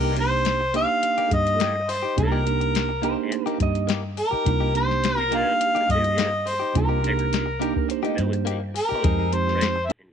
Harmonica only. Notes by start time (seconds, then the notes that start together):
Already playing: A#4
0.20 C5
0.76 F5
1.34 D#5
1.90 C5
2.19 A#4
4.19 A#4
4.77 C5
5.18 A#4
5.34 F5
5.91 D#5
6.48 C5
6.77 A#4
8.77 A#4
9.35 C5
9.86 E5